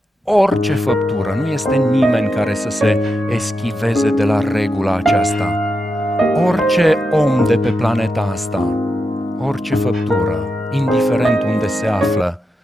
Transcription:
0.51 G#2
0.89 A#4
1.66 C4 G#4 C5
2.02 D#5
2.81 G#2 C#5
3.95 C#4 G#4
5.06 G#2 F5
6.19 A#3 G4 D#5
6.59 C5
7.39 G#2 A#4
8.56 C4 F4
9.72 G#2
10.10 A#4
10.88 C4 G#4 C5
11.25 D#5
12.01 G#2 C#5

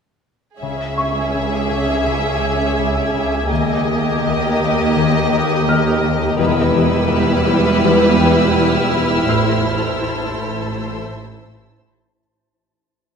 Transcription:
0.60 C#2 C#3 C#4 G#4 E5 G#5 G#6
0.98 C#4 C#6
1.34 C#3 D6
1.71 C#3
2.06 C#3
2.42 C#3
2.78 C#3
3.14 C#3
3.48 D#2 D#3 A#3 G4 A#4 D#5
3.87 D#4
4.23 D#3
4.60 D#3
4.95 D#3
5.31 D#3
5.67 D#3 F6
6.03 D#3
6.38 E1 E2 G3 E4 B4 E6
6.75 E3
7.12 E2 F6
7.49 E2
7.84 E2
8.19 E2 G5
8.57 E2
8.93 E2
9.28 A1 A2 A3 E4 C5 A5 E6
9.65 A3
10.01 A2
10.38 A2
10.62 E6
10.73 A2
11.09 A2
11.45 A2
11.82 A2

